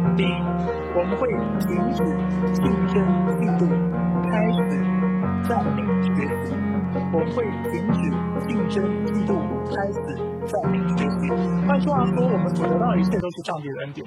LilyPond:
<<
  \new Staff \with { instrumentName = "Felt piano" } { \time 4/4 \key ees \minor \tempo 4 = 92 \tuplet 3/2 { ees,8 f8 f'8 bes'8 ges'8 bes'8 bes,8 ges8 f'8 bes'8 ges'8 bes'8 } | \tuplet 3/2 { ees,8 ges8 f'8 bes'8 ges''8 bes'8 bes,8 f8 f'8 bes'8 ges'8 bes'8 } | \tuplet 3/2 { ges,8 ges8 des'8 bes'8 ges'8 bes'8 des8 ges8 des'8 bes'8 ges'8 bes'8 } | \tuplet 3/2 { f,8 aes8 des'8 bes'8 aes'8 bes'8 f8 aes8 des'8 bes'8 aes'8 bes'8 } |
ees,8 bes,8 <f' bes'>8 ges8 ees,8 bes,8 <f' bes'>8 ges8 | }
  \new Staff \with { instrumentName = "Cello" } { \clef bass \time 4/4 \key ees \minor f4 ees4 aes4 ges4~ | ges4 f4 f4 ges4 | bes8 aes8 ges8 bes8 aes8 ges8 bes4 | aes2.~ aes8. r16 |
ges16 f16 ges16 f16 ges16 f16 ges16 f16 ges16 f16 ges16 f16 ges16 f16 ges16 f16 | }
  \new Staff \with { instrumentName = "Double bass" } { \clef bass \time 4/4 \key ees \minor ees,1~ | ees,1 | ges,,1 | f,,1 |
ees,1 | }
>>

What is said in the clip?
第一，我们会停止竞争、嫉妒，开始赞美、学习。我们会停止竞争、嫉妒，开始赞美、学习。换句话说，我们所得到的一切都是上帝的恩典。